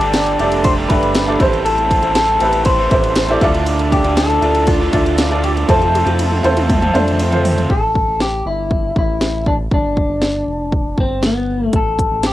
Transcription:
Already playing: G2 D3 A3 D4 G4 A4 D5
0.01 G1 G3 D4 G4 A4, ride
0.13 snare, ride
0.26 ride
0.38 F1 G3 A3 D4 G4 A4 D5, ride
0.52 ride
0.64 C5, kick, ride
0.77 G3 D4 G4 A4
0.89 G1 A3 D4 G4 A4 B4, kick, ride
1.03 ride
1.15 snare, ride
1.26 G3 A3 D4 G4 A4 D5, ride
1.39 A1 A2 E3 G3 C4 E4 G4 A4 C5, kick, ride
1.53 ride
1.65 A4, ride
1.78 ride
1.91 kick, ride
2.03 A1 A2 E3 G3 C4 E4 A4, ride
2.15 A4, snare, ride
2.28 ride
2.40 A1 G3 C4 E4 G4 A4 B4, ride
2.53 ride
2.65 C5, kick, ride
2.78 A2 E3 G3 C4 E4 A4
2.90 A1 C4 E4 G4 A4 C5, kick, ride
3.04 ride
3.16 snare, ride
3.28 A2 E3 G3 C4 E4 G4 A4 D5, ride
3.41 D2 A2 D3 A3 D4 F4 A4 D5, kick, ride
3.54 ride
3.66 ride
3.79 ride
3.92 G4, kick, ride
4.04 D2 D3 A3 D4 F4 A4, ride
4.17 A4, snare, ride
4.30 ride
4.41 D2 A3 D4 F4 A4 D5, ride
4.55 ride
4.67 F4, kick, ride
4.80 D3 A3 D4 F4 A4
4.92 D2 A3 D4 F4 A4 D5, kick, ride
5.06 ride
5.18 snare, ride
5.30 D3 A3 D4 F4 A4 D5, ride
5.44 G4, ride
5.57 ride
5.68 F2 C3 F3 A3 C4 F4 A4 C5, kick, high tom, ride
5.82 high tom, ride
5.95 high tom, ride
6.05 F2 F3 A3 C4 F4 A4, high tom, ride
6.19 mid tom, ride
6.32 mid tom
6.43 E2 A3 C4 F4 A4 C5, mid tom, ride
6.57 mid tom, ride
6.69 kick, mid tom, ride
6.82 F3 A3 C4 F4 A4, mid tom, ride
6.93 F2 A3 C4 D4 F4 A4 C5, mid tom, ride
7.08 ride
7.13 D4
7.20 C4, ride
7.31 F3 A3 C4 F4 A4 C5, floor tom, ride
7.45 floor tom, open hi-hat, ride
7.57 floor tom, ride
7.70 A1 A4, kick
7.95 kick
8.08 A1
8.20 G4, snare
8.45 G1 E4
8.71 kick
8.96 A1 E4, kick
9.21 snare
9.46 D4, kick
9.71 G1 D4, kick
9.97 kick
10.09 G1
10.22 snare
10.47 F1
10.72 kick
10.97 G1 C4, kick
11.23 B3, snare
11.73 A1 A4, kick, closed hi-hat
11.99 kick, closed hi-hat
12.11 A1
12.23 G4, snare, closed hi-hat

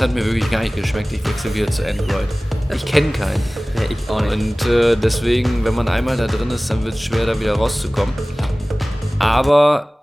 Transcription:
0.10 F#1, closed hi-hat
0.21 F#1, open hi-hat, percussion blips
0.31 F#1, closed hi-hat
0.42 kick, clap, closed hi-hat, percussion blips
0.52 F#1, closed hi-hat
0.63 F#1, open hi-hat
0.73 F#1, open hi-hat, percussion blips
0.84 kick, closed hi-hat
0.94 F#1, clap, closed hi-hat, percussion blips
1.05 F#1, open hi-hat
1.15 C#2, closed hi-hat
1.26 kick, clap, closed hi-hat, percussion blips
1.36 F#1, closed hi-hat
1.47 F#1, open hi-hat, percussion blips
1.57 F#1, closed hi-hat
1.68 kick, closed hi-hat
1.78 G#1, closed hi-hat, percussion blips
1.89 G#1, open hi-hat
1.99 G#1, closed hi-hat, percussion blips
2.10 kick, clap, closed hi-hat
2.20 G#1, closed hi-hat
2.31 G#1, open hi-hat, percussion blips
2.41 G#1, closed hi-hat
2.51 kick, closed hi-hat, percussion blips
2.62 C#2, closed hi-hat
2.72 C#2, clap, open hi-hat
2.83 C#2, closed hi-hat, percussion blips
2.93 kick, clap, closed hi-hat
3.04 C#2, closed hi-hat, percussion blips
3.14 C#2, open hi-hat
3.25 C#2, closed hi-hat
3.35 kick, closed hi-hat, percussion blips
3.46 F#1, closed hi-hat
3.56 F#1, open hi-hat, percussion blips
3.67 F#1, closed hi-hat
3.77 kick, clap, closed hi-hat
3.88 F#1, closed hi-hat, percussion blips
3.98 F#1, open hi-hat
4.09 F#1, open hi-hat, percussion blips
4.19 kick, closed hi-hat
4.30 F#1, clap, closed hi-hat
4.40 F#1, open hi-hat, percussion blips
4.51 C#2, closed hi-hat
4.61 kick, clap, closed hi-hat, percussion blips
4.72 F#1, closed hi-hat
4.82 F#1, open hi-hat
4.93 F#1, closed hi-hat, percussion blips
5.03 kick, closed hi-hat
5.14 G#1, closed hi-hat, percussion blips
5.24 G#1, open hi-hat
5.35 G#1, closed hi-hat
5.45 kick, clap, closed hi-hat, percussion blips
5.56 G#1, closed hi-hat
5.66 G#1, open hi-hat, percussion blips
5.77 G#1, closed hi-hat
5.87 kick, closed hi-hat
5.98 C#2, closed hi-hat, percussion blips
6.08 C#2, clap, open hi-hat
6.19 C#2, closed hi-hat, percussion blips
6.29 kick, clap, closed hi-hat
6.40 F#1, closed hi-hat
6.50 F#1, open hi-hat, percussion blips
6.61 F#1, closed hi-hat
6.71 kick, closed hi-hat
6.82 F#1, closed hi-hat
6.92 F#1, open hi-hat, percussion blips
7.03 F#1, closed hi-hat
7.13 kick, clap, closed hi-hat, percussion blips
7.23 F#1, closed hi-hat
7.34 F#1, open hi-hat
7.44 F#1, open hi-hat, percussion blips
7.55 kick, closed hi-hat
7.65 F#1, clap, closed hi-hat, percussion blips
7.76 F#1, open hi-hat
7.86 C#2, closed hi-hat
7.97 kick, clap, closed hi-hat, percussion blips
8.07 F#1, closed hi-hat
8.18 F#1, open hi-hat, percussion blips
8.28 F#1, closed hi-hat
8.39 kick, closed hi-hat
8.49 G#1, closed hi-hat, percussion blips
8.60 G#1, open hi-hat
8.70 G#1, closed hi-hat, percussion blips
8.81 kick, clap, closed hi-hat
8.91 G#1, closed hi-hat
9.02 G#1, open hi-hat, percussion blips
9.12 G#1, closed hi-hat
9.23 kick, closed hi-hat, percussion blips
9.33 C#2, closed hi-hat
9.44 C#2, clap, open hi-hat

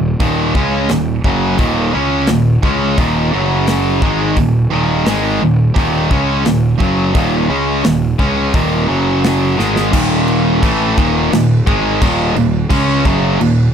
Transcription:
Already playing: D#1 D#2 A#2
0.20 D#1 D#2 A#2 D#3, kick, open hi-hat
0.55 C#2 C#3 G#3 C#4, kick
0.89 D#1 D#2 A#2, snare, open hi-hat
1.24 F#1 F#2 C#3 F#3, kick
1.58 D#1 D#2 A#2 D#3, kick, open hi-hat
1.94 C#2 C#3 G#3 C#4
2.27 D#1 D#2 A#2, snare, open hi-hat
2.63 C#2 C#3 G#3 C#4, kick
2.98 D#1 D#2 A#2 D#3, kick, open hi-hat
3.33 F#1 F#2 C#3 F#3
3.67 snare, open hi-hat
4.02 G#1 G#2 D#3 G#3, kick
4.36 D#1 D#2 A#2, kick, open hi-hat
4.73 D#1 D#2 A#2 D#3
5.06 G#1 G#2 D#3 G#3, snare, open hi-hat
5.39 D#1 D#2
5.44 D#2 A#2
5.76 D#1 D#2 A#2 D#3, kick, open hi-hat
6.11 C#2 C#3 G#3 C#4, kick
6.45 D#1 D#2 A#2, snare, open hi-hat
6.80 F#1 F#2 C#3 F#3, kick
7.15 D#1 D#2 A#2 D#3, kick, open hi-hat
7.49 C#2 C#3 G#3 C#4
7.84 D#1 D#2 A#2, snare, open hi-hat
8.19 C#2 C#3 G#3 C#4, kick
8.53 D#1 D#2 A#2 D#3, kick, open hi-hat
8.87 F#1 F#2 C#3 F#3
9.24 snare, open hi-hat
9.56 G#1 G#2 D#3 G#3, snare
9.76 snare
9.91 D#1 D#2 A#2 D#3, kick, crash
10.28 crash
10.63 A1 A2 E3 A3, kick, crash
10.98 D#1 D#2 A#2 D#3, kick, crash
11.32 D#1 D#2 A#2, snare, crash
11.66 G#1 G#2 D#3 G#3, kick, crash
12.01 D#1 D#2 A#2 D#3, kick, crash
12.35 D#1 D#2 A#2, crash
12.70 C#2 C#3 G#3 C#4, kick, crash
13.05 F#1 F#2 C#3 F#3, kick, crash
13.39 D#1 D#2 A#2, crash

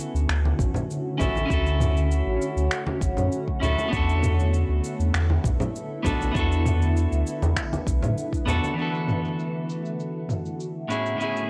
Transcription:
Already playing: D3 A3 C#4 E4 F#4 A4
0.00 cabasa
0.14 D2, cabasa
0.29 D2, finger snap, cabasa
0.46 high conga
0.59 A1, kick, mid tom, cabasa
0.74 low conga, cabasa
0.91 cabasa
1.18 A1 C#4 E4 F#4, kick, low conga, cabasa
1.22 A4
1.35 high conga, cabasa
1.45 C#4 E4
1.50 D2 F#4 A4, kick, cabasa
1.66 cabasa
1.80 mid tom, high conga, cabasa
1.97 cabasa
2.11 cabasa
2.26 A1
2.42 cabasa
2.56 D2, cabasa
2.71 finger snap, cabasa
2.87 high conga
3.01 A1, kick, cabasa
3.17 F#2, low conga, cabasa
3.32 cabasa
3.48 kick
3.60 D2 C#4 E4 F#4, low conga, cabasa
3.64 A4
3.78 high conga, cabasa
3.88 B3 D4 E4
3.92 E2 D3 B3 F#4 A4, kick, cabasa
4.09 cabasa
4.22 mid tom, high conga, cabasa
4.40 cabasa
4.54 cabasa
4.69 D2
4.84 cabasa
4.99 E2, cabasa
5.14 E2, finger snap, cabasa
5.30 high conga
5.44 B1, kick, mid tom, cabasa
5.60 low conga, cabasa
5.76 cabasa
6.03 B1 B3 D4 F#4 A4, kick, low conga, cabasa
6.21 high conga, cabasa
6.32 E2 B3 D4, kick
6.36 F#4 A4, cabasa
6.52 cabasa
6.65 mid tom, high conga, cabasa
6.82 cabasa
6.97 cabasa
7.12 D2, cabasa
7.27 cabasa
7.42 E2, high conga, cabasa
7.56 finger snap, kick, cabasa
7.73 high conga, cabasa
7.87 B1, kick, cabasa
8.02 A2, low conga, cabasa
8.18 cabasa
8.33 kick, cabasa
8.46 E2 B3 D4 F#4 A4, low conga, cabasa
8.64 high conga, cabasa
8.74 D3 E3 B3 D4 E4
8.78 A3 F#4 A4, cabasa
8.94 cabasa
9.08 mid tom, cabasa
9.25 cabasa
9.39 cabasa
9.69 cabasa
9.85 cabasa
10.00 cabasa
10.29 mid tom, cabasa
10.46 cabasa
10.60 cabasa
10.88 A2 C#3 B3 C#4 E4 G#4, cabasa
11.06 cabasa
11.16 A2 B3 C#4
11.21 E4 G#4, cabasa
11.37 cabasa

